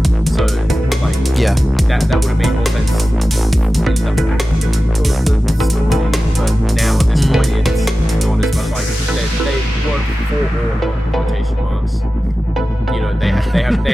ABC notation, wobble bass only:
X:1
M:4/4
L:1/8
Q:"Swing 16ths" 1/4=138
K:Am
V:1 name="Wobble bass" clef=bass
A,,,3 B,,,2 C,,3 | A,,,3 A,,,4 A,,,- | A,,,3 A,,,4 C,, | A,,,3 A,,,4 A,,,- |
A,,,3 A,,,4 A,,, | A,,,8- | A,,,8- | A,,,8 |]